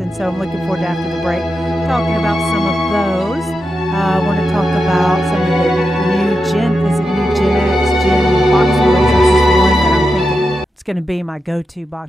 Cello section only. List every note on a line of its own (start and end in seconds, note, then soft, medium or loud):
1.89 3.60 E4 medium
3.63 4.05 F#4 medium
4.06 5.31 A4 medium
5.33 6.20 B4 medium
6.19 6.63 A4 medium
6.63 7.93 G#4 medium
7.92 9.73 F#4 medium
9.77 10.22 E4 medium
10.22 10.64 F#4 medium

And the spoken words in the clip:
And so I'm looking forward to after the break talking about some of those. Uh, I want to talk about some of the new Gen, is it new Gen X, Gen Boxwoods? Yes. There's just one that I'm thinking it's going to be my go to box.